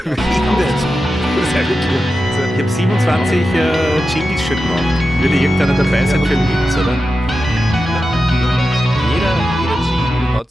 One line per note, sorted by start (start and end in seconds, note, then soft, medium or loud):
0.18 0.59 B1 medium
0.18 1.21 B2 medium
0.18 1.22 F#3 medium
0.18 1.23 B3 medium
0.18 0.39 F#4 medium
0.18 0.40 D5 medium
0.43 0.61 F#4 medium
0.43 0.62 D5 medium
0.61 1.01 C#2 medium
0.66 0.83 F#4 medium
0.66 0.84 D5 medium
0.84 1.02 A4 medium
0.84 1.03 F#5 medium
1.03 1.43 D#2 medium
1.03 1.22 A4 medium
1.03 1.23 F#5 medium
1.23 1.43 B2 medium
1.23 1.44 F#3 medium
1.23 1.47 B3 medium
1.23 1.43 A4 medium
1.23 1.43 F#5 medium
1.44 1.85 E2 medium
1.44 1.84 B2 medium
1.44 1.85 F#3 medium
1.44 1.89 B3 medium
1.44 1.64 F#5 medium
1.44 1.65 A5 medium
1.65 1.84 F#5 medium
1.65 1.86 A5 medium
1.86 2.26 F#2 medium
1.86 2.89 B2 medium
1.86 2.90 F#3 medium
1.86 2.88 B3 medium
1.86 2.07 F#5 medium
1.90 2.08 A5 medium
2.10 2.49 B5 medium
2.27 2.68 G#2 medium
2.70 3.09 A2 medium
2.90 3.10 B2 medium
2.90 3.10 F#3 medium
2.90 3.09 B3 medium
3.10 3.51 F#2 medium
3.10 3.51 B2 medium
3.10 3.52 F#3 medium
3.15 3.53 B3 medium
3.51 3.93 E2 medium
3.51 4.56 E2 medium
3.51 4.57 B2 medium
3.56 4.56 E3 medium
3.74 3.94 B5 medium
3.94 4.35 D2 medium
3.94 4.17 G#5 medium
4.21 4.38 C#6 medium
4.36 4.76 C2 medium
4.36 4.57 B5 medium
4.57 4.78 E2 medium
4.57 4.78 B2 medium
4.57 4.77 E3 medium
4.57 4.78 B5 medium
4.77 5.17 B1 medium
4.77 5.19 E2 medium
4.77 5.20 B2 medium
4.77 4.98 G#5 medium
4.82 5.20 E3 medium
5.00 5.20 C#6 medium
5.18 5.59 F#1 medium
5.18 6.22 F#2 medium
5.18 6.23 C#3 medium
5.22 6.22 F#3 medium
5.22 5.41 C#6 medium
5.42 5.62 C#6 medium
5.60 6.01 A#1 medium
5.60 5.83 G#5 medium
5.85 6.01 C#6 medium
6.02 6.43 G#1 medium
6.02 6.23 C#6 medium
6.23 6.43 F#2 medium
6.23 6.44 C#3 medium
6.23 6.43 F#3 medium
6.23 6.85 F#5 medium
6.44 6.85 A#1 medium
6.44 6.85 F#2 medium
6.44 6.86 C#3 medium
6.44 6.86 F#3 medium
6.85 7.24 B1 medium
6.85 7.28 B2 medium
7.26 7.46 D2 medium
7.26 7.49 D3 medium
7.26 7.42 G#5 medium
7.45 7.67 A1 medium
7.45 7.57 B5 medium
7.50 7.69 A2 medium
7.57 7.70 G#5 medium
7.69 8.08 E2 medium
7.69 8.11 E3 medium
7.74 7.85 F#5 medium
7.86 7.98 G#5 medium
8.03 8.13 F#5 medium
8.12 8.31 B1 medium
8.12 8.28 B2 medium
8.12 8.29 D#5 medium
8.29 8.51 B1 medium
8.29 8.51 B2 medium
8.29 8.43 F#5 medium
8.43 8.54 D#5 medium
8.51 8.90 B1 medium
8.51 8.93 B2 medium
8.58 8.72 C#5 medium
8.72 8.83 D#5 medium
8.86 8.99 C#5 medium
8.94 9.13 D2 medium
8.94 9.15 D3 loud
8.99 9.10 B4 medium
9.13 9.34 A1 medium
9.13 9.35 A2 medium
9.13 9.24 C#5 medium
9.25 9.37 B4 medium
9.36 9.75 E2 medium
9.36 9.77 E3 medium
9.40 9.51 G#4 medium
9.52 9.64 B4 medium
9.68 10.06 B4 medium
9.77 9.96 B1 medium
9.77 9.94 B2 medium
9.99 10.17 B1 medium
9.99 10.18 B2 loud
10.18 10.40 B1 medium
10.18 10.40 B2 medium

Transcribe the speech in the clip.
es- Das ist ja wirklich. So, Ich habe 27 äh, Jingles schon gemacht. Würde irgendeiner dabei Ja, sein und- für einen Witz, oder? Je- Na, na. Jeder, jeder Jingle hat